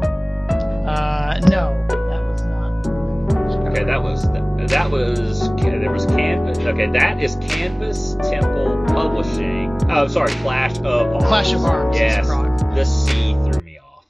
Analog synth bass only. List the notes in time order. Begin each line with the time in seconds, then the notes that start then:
0.04 G1
0.51 F#1
1.45 A1
2.84 F1
3.31 E1
4.25 G1
5.62 F1
6.09 E1
7.03 F#1
8.42 G1
8.89 F#1
9.83 A#1
11.21 C2
11.68 B1
12.62 C#2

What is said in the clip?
Uh, no, that was not. Okay, just got it Okay, that was me. that was there was Canvas. Okay, that is Canvas Temple Publishing. Oh, sorry, Clash of Arms. Clash of Arms is Yes, Prague. the C threw me off.